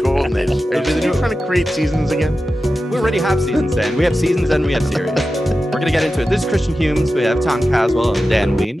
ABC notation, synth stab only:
X:1
M:4/4
L:1/16
Q:"Swing 16ths" 1/4=111
K:none
V:1 name="Synth stab"
z3 [D^FBd]3 [DFBd] [DFB^f]8 [DFB^c]- | [D^FB^c]3 [DFBd]3 [DFBd] [D,B,Fd']8- [D,B,Fd']- | [D,B,^Fd']3 [B,DFd]3 [DFBd] [DFB^f]8 [DFB^c]- | [D^FB^c]3 [DFBd]3 [DFBd] [DFBd]4 [DFBe]2 [DFBe] z [EF^A^f] |]